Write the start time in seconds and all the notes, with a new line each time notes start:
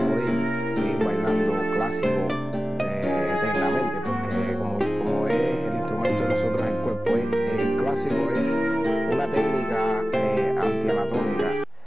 Already playing: G4
0.00 C3 A#3 C#4 E4 A#4
0.26 A#3 C#4 E4
0.76 A3 D4 G4
1.01 F3 A4
1.27 A3 D4 G4 A4
2.02 C3 A3 D4 G4 C5
2.30 D5
2.52 A3 D4 G4
2.80 D#5
3.01 D#3 F#3 C#4 F4 G#4
3.54 F#3 C#4 F4
4.03 G#2 F#3 A#3 C4 F#4
4.30 F#3 A#3 C4
4.81 F3 C4 D#4 G#4
5.04 C#3 F4
5.30 F3 C4 D#4 A#4
6.05 G#2 F3 C4 C5
6.09 D#4
6.30 C5
6.58 F3 C4 D#4
7.06 G2 F3 A#3 D4 G4 A#4
7.33 A#4
7.58 F3 A#3 D4 G4
8.09 C3 E3 A#3 C#4 A#4
8.35 E3 A#3 C#4
8.84 A3 E4 G4
9.10 F3 A4
9.35 A3 E4 G4 A4
10.13 C3 A3 E4 G4 C5
10.37 G4
10.63 A3 E4 G4 A4
10.89 A#4
11.12 D3 G#3 C4 F4 G4
11.39 G#4